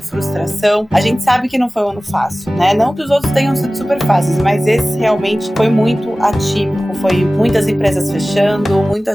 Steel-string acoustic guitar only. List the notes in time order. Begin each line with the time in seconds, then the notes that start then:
Already playing: D3 F#3
0.12 G2 D3 G3 B3 D4 G4
0.52 G2 D3 G3
0.90 G2 D3 G3 B3 D4 G4
1.12 G2 D3 G3
1.29 G2 D3 G3
1.90 G2 D3 G3
2.07 G2 D3 G3
2.29 G2 D3 G3
2.46 G2 D3 G3 B3 D4 G4
2.85 G2 D3 G3
3.06 G2 D3 G3
3.23 D3 F#3 A3 C#4 F#4
3.62 F#3 A3 C#4 F#4
3.84 A3 C#4 F#4
4.01 D3 F#3 A3 C#4 F#4
4.99 A3 C#4 F#4
5.17 F#3 A3 C#4 F#4
5.56 D3 F#3 A3 C#4 F#4
5.95 F#3 A3 C#4 F#4
6.16 A3 C#4 F#4
6.34 G2 D3 G3 B3 D4 G4
6.72 G3 B3 D4 G4
6.94 G3 B3 D4 G4
7.11 G2 D3 G3 B3 D4 G4
8.09 G3 B3 D4 G4
8.26 G3 B3 D4 G4
8.48 G3 B3 D4 G4
8.65 G2 D3 G3 B3 D4 G4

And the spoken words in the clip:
frustração. A gente sabe que não foi um ano fácil, né? Não que os outros tenham sido super fáceis, mas esse realmente foi muito atípico. Foi muitas empresas fechando, muita